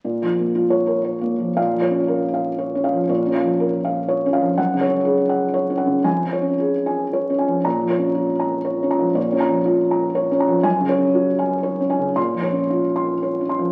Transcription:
<<
  \new Staff \with { instrumentName = "Felt piano" } { \time 3/4 \key bes \minor \tempo 4 = 119 << { r4 \tuplet 3/2 { r8 des''4 } r4 | f''4 r2 | r2. | ges''4 r2 |
aes''4 r2 | bes''4 r2 | r2. | aes''4 r2 |
c'''4 r2 | } \\ { r2. | r8 des''8 bes'8 f''8 des''8 f''8 | des''8 f''8 bes'8 f''8 des''8 f''8 | r8 des''8 aes'8 ges''8 des''8 ges''8 |
r8 des''8 aes'8 aes''8 des''8 aes''8 | r8 des''8 f'8 bes''8 des''8 bes''8 | des''8 bes''8 f'8 bes''8 des''8 bes''8 | r8 des''8 ges'8 aes''8 des''8 aes''8 |
r8 des''8 f'8 c'''8 des''8 c'''8 | } >> }
  \new Staff \with { instrumentName = "Felt piano" } { \clef bass \time 3/4 \key bes \minor \tuplet 3/2 { bes,8 f8 bes8 f'4 bes'8 des''8 bes8 f8 } | \tuplet 3/2 { bes,8 f8 des'8 } r4 \tuplet 3/2 { r8 des'8 f8 } | \tuplet 3/2 { bes,8 des'8 f8 } r4 \tuplet 3/2 { r8 des'8 f8 } | \tuplet 3/2 { ges,8 des8 des'8 } r4 \tuplet 3/2 { r8 des'8 des8 } |
\tuplet 3/2 { f,8 f8 des'8 } r4 \tuplet 3/2 { r8 des'8 f8 } | \tuplet 3/2 { bes,8 f8 des'8 } r4 \tuplet 3/2 { r8 des'8 f8 } | \tuplet 3/2 { bes,8 des'8 f8 } r4 \tuplet 3/2 { r8 des'8 f8 } | \tuplet 3/2 { ges,8 des8 des'8 } r4 \tuplet 3/2 { r8 des'8 des8 } |
\tuplet 3/2 { bes,8 f8 des'8 } r4 \tuplet 3/2 { r8 des'8 f8 } | }
>>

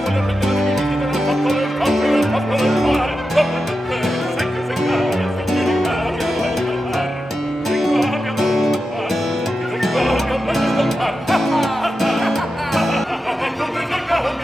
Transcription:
\new Staff \with { instrumentName = "Steel-string acoustic guitar" } { \time 4/4 \key a \major \tempo 4 = 166 << { r4 <g b d' g'>4 r4 <g b d' g'>8 <d' g'>8 | r4 <d a d' fis'>4 r4 <d a d' fis'>8 <d' fis'>8 | r4 <e gis b e'>4 r4 <e gis b e'>8 <b e'>8 | r4 <d b d' fis'>4 r4 <d b d' fis'>8 <d' fis'>8 |
r4 <e gis b e'>8 <b e'>8 r2 | r4 <d a d' fis'>8 <d' fis'>8 r4 <d a d' fis'>4 | r4 <e gis b e'>4 r4 <e gis b e'>4 | r4 <e a cis' e'>4 r4 <e a cis' e'>8 <cis' e'>8 |
r4 <e a cis' e'>8 <cis' e'>8 r4 <e a cis' e'>4 | } \\ { g,2 d2 | d2 a,2 | e,2 b,2 | b,2 fis,2 |
e,2 b,4 cis4 | d2 a,2 | e,2 b,2 | a,2 e,2 |
a,2 e,2 | } >> }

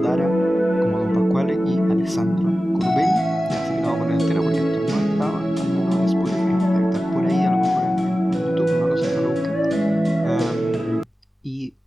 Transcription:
<<
  \new Staff \with { instrumentName = "Synth bell" } { \time 4/4 \key a \major \tempo 4 = 87 r1 | e''16 gis''4.~ gis''16 cis''16 e''4.~ e''16~ | e''8. r2. r16 | r1 | }
  \new Staff \with { instrumentName = "Soft synth lead" } { \time 4/4 \key a \major b'4. a'2 r8 | fis''8 e''4 cis''8 a'4 gis'8. r16 | r8 e''4 cis''8 e''8 fis''4 r8 | b'4 cis''8. d''16 e''8. cis''16 a'8 gis'8 | }
  \new Staff \with { instrumentName = "Analog synth pad" } { \time 4/4 \key a \major <fis cis' e' a'>1 | e1 | <fis e' a'>1 | e1 | }
  \new Staff \with { instrumentName = "Clean electric guitar" } { \time 4/4 \key a \major fis,8 a8 e'8 a8 e8 a8 e8 e'8 | a,8 cis'8 e'8 cis'4 cis'8 gis8 e'8 | fis,8 a8 e'8 a8 e8 a8 e8 e'8 | a,8 cis'8 e'8 cis'8 gis8 cis'4 e'8 | }
  \new Staff \with { instrumentName = "Sub bass" } { \clef bass \time 4/4 \key a \major r1 | a,,2~ a,,8 a,,4 e,,8 | fis,,8. gis,,8. fis,,4 fis,,4 gis,,8 | a,,2~ a,,8 a,,4 e,,8 | }
  \new DrumStaff \with { instrumentName = "Drums" } \drummode { \time 4/4 r4 r4 r4 r4 | <hh bd>8 hh8 <hh sn>8 hh8 hh8 hh8 <hh sn>8 <hh bd>8 | hh8 hh8 <hh sn>8 hh8 hh8 hh8 <hh sn>8 <hh bd>8 | <hh bd>8 hh8 <hh sn>8 hh8 hh8 hh8 <hh sn>8 <hh bd>8 | }
>>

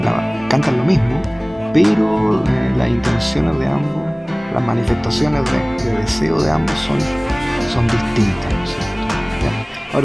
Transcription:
<<
  \new Staff \with { instrumentName = "Steel-string acoustic guitar" } { \time 4/4 \key f \major \tempo 4 = 99 <a, e a c' e' a'>8 <a c' e' a'>8 <a, e a c' e' a'>8 <a c' e' a'>16 <a c' e' a'>16 <a c' e' a'>16 <a c' e' a'>8. <a, e a c' e' a'>8 <a c' e' a'>16 <a c' e' a'>16 | <c e g c' e' c''>8 <g c' e' c''>8 <c e g c' e' c''>8 <g c' e' c''>16 <g c' e' c''>16 <g c' e' c''>16 <g c' e' c''>8. <c e g c' e' c''>8 <g c' e' c''>16 <g c' e' c''>16 | <f a c' f' a'>8 <a c' f' a'>16 <c' f' a'>16 <f a c' f' a'>8 <a c' f' a'>16 <c' f' a'>16 <a c' f' a'>16 <c' f' a'>8 <c' f' a'>16 <f a c' f' a'>8 <a c' f' a'>8 | <f a d' f' a'>8 <a d' f' a'>16 <d' f' a'>16 <f a d' f' a'>8 <a d' f' a'>16 <d' f' a'>16 <a d' f' a'>16 <d' f' a'>8 <d' f' a'>16 <f a d' f' a'>8 <a c' e' a'>8 | }
  \new Staff \with { instrumentName = "Cello" } { \clef bass \time 4/4 \key f \major a8 a4 g8 f8 a8 e8. r16 | g8 g16 g8. f8 e4 g8 g8 | a4 c'8 bes8 a8 g8 a8 c'8 | d'8 bes8 a8 g8 f8 g16 a16 g8 g8 | }
  \new Staff \with { instrumentName = "Upright bass" } { \clef bass \time 4/4 \key f \major a,,4. g,,4 a,,4 bes,,8 | c,4. c,8 r2 | f,,8. a,,8. g,,4 f,,4 g,,8 | f,,8. e,,8. f,,4 g,,8 f,,8 a,,8 | }
  \new DrumStaff \with { instrumentName = "Drums" } \drummode { \time 4/4 r4 hc4 bd4 hc4 | bd4 hc4 r4 r4 | bd8 tamb8 hc8 tamb8 bd8 tamb8 hc8 tamb8 | bd8 tamb8 hc8 tamb8 bd8 tamb8 hc8 <cymc bd tamb>8 | }
>>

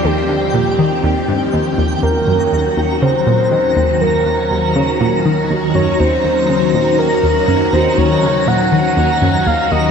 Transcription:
<<
  \new Staff \with { instrumentName = "Synth texture" } { \time 4/4 \key ees \major \tempo 4 = 121 g''1 | \key ees \dorian bes''1~ | bes''1~ | bes''1~ |
bes''1 | }
  \new Staff \with { instrumentName = "Soft synth lead" } { \time 4/4 \key ees \major g'2. r4 | \key ees \dorian bes'4. r8 c''2 | bes'2 r4. des''8 | c''2 bes'4. c''8 |
des''4 ges''2 f''8 ees''8 | }
  \new Staff \with { instrumentName = "String machine" } { \clef bass \time 4/4 \key ees \major <ees, ees f c' g'>1 | \key ees \dorian <ees, ees ges des' ges'>1~ | <ees, ees ges des' ges'>1~ | <ees, ees ges des' ges'>1~ |
<ees, ees ges des' ges'>1 | }
  \new Staff \with { instrumentName = "Synth arpeggio sound" } { \clef bass \time 4/4 \key ees \major ees,8 d8 bes,8 ees8 ees,8 g,8 ees,8 ees,8 | \key ees \dorian ees,8 ges,8 ees,8 ees,8 des8 bes,8 ees8 ees,8 | ges,8 ees,8 ees,8 des8 bes,8 ees8 ees,8 ges,8 | ees,8 ees,8 des8 bes,8 ees8 ees,8 ges,8 ees,8 |
ees,8 des8 bes,8 ees8 ees,8 ges,8 ees,8 ees,8 | }
>>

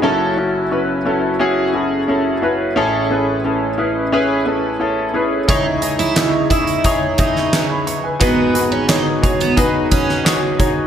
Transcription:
<<
  \new Staff \with { instrumentName = "Grand piano" } { \time 4/4 \key cis \minor \tempo 4 = 88 << { r1 | r1 | r2. <b' gis''>16 <dis'' b''>16 <e'' cis'''>16 <b' gis''>16~ | <b' gis''>16 r2. r8. | } \\ { <cis' e' fis' a'>8 <cis' e' fis' a'>8 <cis' e' fis' b'>8 <cis' e' fis' a'>8 <cis' e' fis' gis'>8 <cis' e' fis' a'>8 <cis' e' fis' a'>8 <cis' e' fis' b'>8 | <cis' e' gis' a'>8 <cis' e' gis' b'>8 <cis' e' gis' a'>8 <cis' e' gis' b'>8 <cis' e' gis' b'>8 <cis' e' gis' a'>8 <cis' e' gis' a'>8 <cis' e' gis' b'>8 | <dis' e' gis' cis''>8 <dis' e' gis' dis''>8 <dis' e' gis' e''>8 <dis' e' gis' e''>8 <dis' e' gis' cis''>8 <dis' e' gis' e''>8 r4 | <dis' fis' gis' b'>8 <dis' fis' gis' b'>8 <dis' fis' gis' cis''>8 <dis' fis' gis' cis''>8 <dis' fis' gis' b'>8 <dis' fis' gis' cis''>8 <dis' fis' gis' cis''>8 <dis' fis' gis' cis''>8 | } >> }
  \new Staff \with { instrumentName = "Grand piano" } { \clef bass \time 4/4 \key cis \minor <fis,, fis,>1 | <a,, a,>1 | <cis, cis>1 | <gis,, gis,>1 | }
  \new Staff \with { instrumentName = "Steel-string acoustic guitar" } { \time 4/4 \key cis \minor r1 | r1 | dis'16 r8 e'16 r8 e'8 r8 dis'8. r8. | b8 r16 cis'16 dis'16 r8 b16 r8 cis'8 r4 | }
  \new DrumStaff \with { instrumentName = "Drums" } \drummode { \time 4/4 r4 r4 r4 r4 | r4 r4 r4 r4 | <hh bd>8 hh16 hh16 <hc hh sn>8 <hh bd>16 hh16 <hh bd>8 <hh bd>16 sn16 <hc hh sn>8 hh8 | <hh bd>8 hh8 <hc hh sn>8 <hh bd>16 hh16 <hh bd>8 <hh bd>16 sn16 <hc hh sn>8 <hh bd>8 | }
>>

